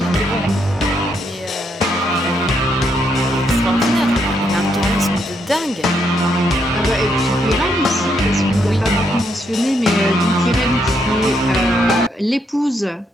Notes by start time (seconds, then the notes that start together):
Already playing: F2 F3
0.14 G1 G2, kick, closed hi-hat
0.47 G1 G2, closed hi-hat
0.81 G1 G2, kick, closed hi-hat
1.14 muted overdriven electric guitar stroke, muted picked electric bass stroke, closed hi-hat
1.47 closed hi-hat
1.81 F2 F3, snare, closed hi-hat
2.15 closed hi-hat
2.49 C2 C3, kick, closed hi-hat
2.82 kick, closed hi-hat
3.15 closed hi-hat
3.49 A#1 A#2, kick, closed hi-hat
3.82 snare, closed hi-hat
4.16 G1 G2, kick, closed hi-hat
4.49 closed hi-hat
4.83 G1 G2, kick, closed hi-hat
5.16 muted overdriven electric guitar stroke, muted picked electric bass stroke, closed hi-hat
5.50 closed hi-hat
5.84 F2 F3, snare, closed hi-hat
6.17 closed hi-hat
6.51 C2 C3, kick, closed hi-hat
6.85 kick, closed hi-hat
7.18 closed hi-hat
7.51 F2 F3, kick, closed hi-hat
7.85 snare, closed hi-hat
8.19 G1 G2, kick, closed hi-hat
8.52 G1 G2, closed hi-hat
8.85 G1 G2, kick, closed hi-hat
9.19 muted overdriven electric guitar stroke, muted picked electric bass stroke, closed hi-hat
9.53 closed hi-hat
9.86 F2 F3, snare, closed hi-hat
10.20 closed hi-hat
10.54 C2 C3, kick, closed hi-hat
10.88 kick, closed hi-hat
11.22 closed hi-hat
11.54 A#1 A#2, kick, closed hi-hat
11.89 A4, snare, closed hi-hat